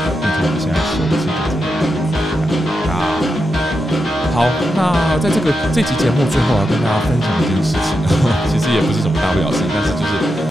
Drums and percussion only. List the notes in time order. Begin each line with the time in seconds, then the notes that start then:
0.06 kick, open hi-hat
0.41 snare, open hi-hat
0.76 kick, crash
0.93 kick
1.10 snare, open hi-hat
1.45 kick, open hi-hat
1.80 snare, open hi-hat
2.15 kick, open hi-hat
2.32 kick
2.49 snare, open hi-hat
2.85 kick, open hi-hat
3.20 snare, open hi-hat
3.54 kick, open hi-hat
3.72 kick
3.90 snare, open hi-hat
4.24 kick, open hi-hat
4.59 snare, open hi-hat
4.94 kick, open hi-hat
5.11 kick
5.27 snare, open hi-hat
5.63 kick, open hi-hat
5.99 snare, open hi-hat
6.17 snare
6.34 kick, open hi-hat, crash
6.51 kick
6.69 snare, open hi-hat
7.04 kick, open hi-hat
7.39 snare, open hi-hat
7.74 kick, open hi-hat
7.92 kick
8.09 snare, open hi-hat
8.45 kick, open hi-hat
8.80 snare, open hi-hat
9.15 kick, open hi-hat
9.33 kick
9.51 snare, open hi-hat
9.85 kick, open hi-hat
10.20 snare, open hi-hat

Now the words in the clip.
变成我们现在熟知的这个样子，这样呀。好，那在这个这期节目最后，要跟大家分享一件事情 哦，其实也不是什么大不了的事情，但是就是，